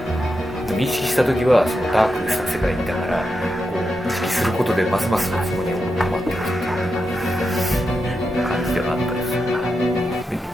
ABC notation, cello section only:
X:1
M:4/4
L:1/16
Q:1/4=94
K:Gb
V:1 name="Cello section" clef=bass
E,, E,, E,, E,, E,, E,, E,, E,, E,, E,, E,, E,, E,, E,, E,, E,, | G,, G,, G,, G,, G,, G,, G,, G,, G,, G,, G,, G,, G,, G,, G,, G,, | G,, G,, G,, G,, G,, G,, G,, G,, G,, G,, G,, G,, G,, G,, G,, G,, | =B,, B,, B,, B,, B,, B,, B,, B,, B,, B,, B,, B,, B,, B,, B,, B,, |]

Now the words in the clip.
でも意識した時はそのダークネスな世界にいたからこう意識することでますますそこにハマっていくっていう感じではあったですよ、で